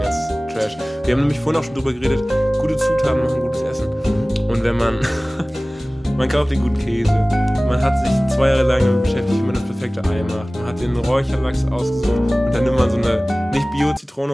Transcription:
<<
  \new Staff \with { instrumentName = "Tine electric piano" } { \time 4/4 \key aes \major \tempo 4 = 120 f''4. des''2 r8 | bes'8 c''4 c''2~ c''8~ | c''2. r4 | \key des \major r2 f''8 ges''8 ees''8 f''8 |
e''8 d''8 c''8 ces''8 bes'8 e'8 r4 | r2. r8 a'8 | bes'8 d''8 c''8 des''8 d''8 ges''8 bes''8 g''8 | }
  \new Staff \with { instrumentName = "Nylon-string guitar" } { \time 4/4 \key aes \major << { <des' g' bes'>8 <des' g' bes'>4 <des' g' bes'>4. <des' g' bes'>8 r8 | <c' g' bes'>8 <c' g' bes'>4. <c' g' bes'>4 <c' g' bes'>4 | <c' g' bes'>4 r8 <c' g' bes'>4. <c' g' bes'>4 | \key des \major <aes c' f'>8 r8 <aes c' f'>4 r8 <aes c' f'>4. |
<g bes e'>4 r8 <g bes e'>4 <g bes e'>4. | <c' ees' aes'>8 r8 <c' ees' aes'>4 r8 <c' ees' aes'>4. | <aes d' ges'>4. <aes d' ges'>4 <aes d' ges'>4. | } \\ { ees2 bes,2 | aes2 ees2 | aes2 ees2 | des2 aes,2 |
c2 g,2 | f2 c2 | bes,2 r2 | } >> }
  \new Staff \with { instrumentName = "Upright bass" } { \clef bass \time 4/4 \key aes \major ees,16 r16 ees,4. bes,,4. ees,8 | aes,,16 r16 aes,,4. ees,4. aes,,8 | aes,,16 r16 aes,,4. ees,4. c,8 | \key des \major des,4. aes,,8 aes,,4 des,4 |
c,4. g,8 g,4 g,4 | f,4. c,8 c,4 c,4 | bes,,4. f,8 f,4 d,4 | }
  \new DrumStaff \with { instrumentName = "Drums" } \drummode { \time 4/4 <hh bd ss>8 hh8 hh8 <hh ss>8 <hh bd>8 hh8 <hh ss>8 <hh bd>8 | <hh bd>8 <hh ss>8 hh8 hh8 <hh bd ss>8 hh8 hh8 <hh bd>8 | <hh bd ss>8 hh8 hh8 <hh bd ss>8 <hh bd>8 hh8 <hh ss>8 hh8 | <hh bd>8 <hh ss>8 hh8 hh8 <hh bd ss>8 hh8 hh8 hh8 |
<hh bd ss>8 hh8 hh8 <hh ss>8 <hh bd>8 hh8 <hh ss>8 hh8 | <hh bd>8 <hh ss>8 hh8 hh8 <hh bd ss>8 hh8 hh8 hh8 | <hh bd ss>8 hh8 hh8 <hh bd ss>8 <hh bd>8 hh8 <hh ss>8 hh8 | }
>>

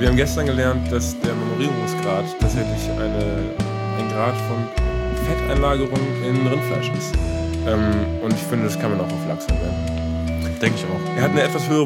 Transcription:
<<
  \new Staff \with { instrumentName = "Vibraphone" } { \time 6/8 \key e \minor \tempo 4. = 51 e''4 d''4 fis''4 | e''4 d''4 e''4 | e''4 d''4 e''4 | e''4 d''4 e''4 |
e''4 d''4 fis''4 | }
  \new Staff \with { instrumentName = "Cello" } { \time 6/8 \key e \minor b4. fis'4. | e'4. g'4. | fis'4. fis'4. | e'4. d'4. |
b4. fis'4. | }
  \new Staff \with { instrumentName = "Picked electric bass" } { \clef bass \time 6/8 \key e \minor e,4. e4. | a,,4. a,4. | b,,4. b,4. | e,4. e4. |
e,4. e4. | }
  \new DrumStaff \with { instrumentName = "Drums" } \drummode { \time 6/8 <bd cymr>8 cymr8 cymr8 <cymr sn>8 cymr8 cymr8 | <cymc bd>8 cymr8 cymr8 <cymr sn>8 cymr8 cymr8 | <bd cymr>8 cymr8 <bd cymr>8 <cymr sn>8 cymr8 tommh16 sn16 | <cymc bd>8 cymr8 cymr8 <cymr sn>8 cymr8 cymr8 |
<bd cymr>8 cymr8 cymr8 <cymr sn>8 cymr8 cymr8 | }
>>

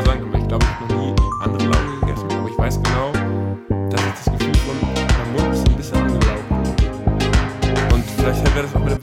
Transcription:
<<
  \new Staff \with { instrumentName = "Synth bell" } { \time 4/4 \key c \minor \tempo 4 = 107 r4 bes''4 c'''16 d'''8. d'''16 c'''8. | bes''2. r4 | r1 | r1 | }
  \new Staff \with { instrumentName = "Synth pluck" } { \time 4/4 \key c \minor <bes f' g'>4~ <bes f' g'>16 r16 <bes f' g'>4 r16 <bes f' g'>4 r16 | <bes f' g'>4~ <bes f' g'>16 r16 <bes f' g'>4. r8. <bes f' g'>16 | <c' ees' bes'>8 r16 <c' ees' bes'>8 r16 <c' ees' bes'>8. r16 <c' ees' c''>4~ <c' ees' c''>16 r16 | <c' g' aes'>8 r16 <c' g' aes'>8 r16 <c' g' aes'>8. r16 <c' g' aes'>4~ <c' g' aes'>16 r16 | }
  \new Staff \with { instrumentName = "Analog synth pad" } { \time 4/4 \key c \minor << { r1 | r1 | <c ees' g''>1~ | <c ees' g''>1 | } \\ { r1 | r1 | bes1 | aes1 | } >> }
  \new Staff \with { instrumentName = "Slap bass" } { \clef bass \time 4/4 \key c \minor aes,8 g,,4 g,4 g,4 g,,16 g,16~ | g,8 g,,4 g,4 g,4 g,,16 g,16 | r8 c,4 c,4 c,4 c,8 | r8 aes,,4 aes,,4 aes,,4 aes,,8 | }
  \new DrumStaff \with { instrumentName = "Drums" } \drummode { \time 4/4 bd4 <hc bd sn>4 bd4 <hc bd sn>4 | r4 <hc sn>4 r4 <hc sn>4 | <cymc bd>16 hh8 hh16 <hc bd sn>16 hh8 hh16 bd16 hh8 hh16 <hc bd sn>16 hh8 hh16 | bd16 hh8 hh16 <hc bd sn>16 hh8 <hc hh>16 bd16 hh8 hh16 <hc bd sn>16 hh8 hh16 | }
>>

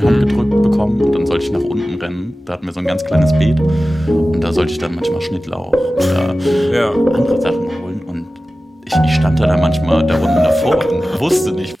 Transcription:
<<
  \new Staff \with { instrumentName = "Felt piano" } { \time 3/4 \key ees \minor \tempo 4 = 124 aes'4 bes'4 aes'4 | f'2~ f'8 des''8 | ees''4 bes'4 aes'4 | ges'4 bes'4. ces''8 |
des''4 aes'4 bes'16 ces''16 des''16 ces''16 | bes'2 r4 | ges''4 ees''4 des''8. f''16 | ees''16 des''16 bes'16 ces''16 bes'4 ges'4 | }
  \new Staff \with { instrumentName = "Felt piano" } { \time 3/4 \key ees \minor des,4 aes4 <des' f'>4~ | <des' f'>2. | ees,4 ges4 <bes ees'>4~ | <bes ees'>2. |
ges,4 ges4 <bes des'>4~ | <bes des'>2. | ees,4 ges4 <bes ees'>4~ | <bes ees'>2. | }
>>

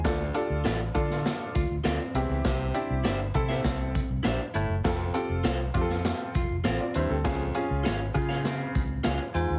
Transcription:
<<
  \new Staff \with { instrumentName = "Clean electric guitar" } { \time 4/4 \key f \major \tempo 4 = 100 r4 <f' a' d'' f''>16 r4. r16 <f' a' d'' f''>16 r8. | r4 <e' g' c'' e''>16 r8 <e' g' c'' e''>16 r4 <e' g' c'' e''>16 r8. | r4 <f' a' c'' f''>16 r4. r16 <f' a' c'' f''>16 r8. | r4 <f' aes' des'' f''>16 r8 <f' aes' des'' f''>16 r4 <f' aes' des'' f''>16 r8. | }
  \new Staff \with { instrumentName = "Upright piano" } { \time 4/4 \key f \major << { r1 | r1 | r2. r16 <f' d''>16 <e' c''>16 <c' a'>16~ | <c' a'>16 r2. r8. | } \\ { <d' f' a'>16 r16 <d' f' a'>8 r8 <d' f' a'>4 r4 <c' e' g'>8~ | <c' e' g'>8 <c' e' g'>8 r8 <c' e' a'>4 r4. | <c' f' a'>16 r16 <c' f' a'>8 r8 <c' f' g' a'>4 r4. | <des' f' aes'>16 r16 <des' f' aes'>8 r8 <des f' aes'>4 r4. | } >> }
  \new Staff \with { instrumentName = "Hollow-body jazz guitar" } { \time 4/4 \key f \major r8 g'8 r8 f'8 r8 f'8 c'4 | r8 d'8 d'8 e'8 c'4 d'8 e'8 | r8 g'8 r8 f'8 r8 f'8 c'4 | r8 des'8 des'8 f'8 c'4 des'8 f'8 | }
  \new Staff \with { instrumentName = "Baritone saxophone" } { \clef bass \time 4/4 \key f \major d,8. r2 r8. e,8 | c8. r2 r8. a,8 | f,8. r2 r8. g,8 | f,8. r2 r8. aes,8 | }
  \new Staff \with { instrumentName = "Fingered electric bass" } { \clef bass \time 4/4 \key f \major d,8 r16 d,16 a,,8 d8. r16 d,16 d,16 d,16 r16 c,16 des,16 | c,8 r16 c,16 g,,8 c8 c,8. c,16 bes,,16 r16 g,,16 ges,,16 | f,,8 r16 f,,16 c,8 f,8. r16 f,,16 f,,16 a,,16 r16 ees,16 d,16 | r8. des,16 aes,,8 des4 des,8 des,16 r16 e,16 ees,16 | }
  \new DrumStaff \with { instrumentName = "Drums" } \drummode { \time 4/4 <hh bd sn>8 hh8 <hh sn>8 <hh bd>16 sn16 <hh sn>8 <hh bd>8 <hh sn>8 hh8 | <hh bd sn>8 hh8 <hh sn>8 <hh bd>16 sn16 <hh bd sn>8 <hh bd>8 <hh sn>8 hh8 | <hh bd sn>8 hh8 <hh sn>8 <hh bd>16 sn16 <hh sn>8 <hh bd>8 <hh sn>8 hh8 | <hh bd sn>8 hh8 <hh sn>8 <hh bd>16 sn16 <hh sn>8 <hh bd>8 <hh sn>8 hh8 | }
>>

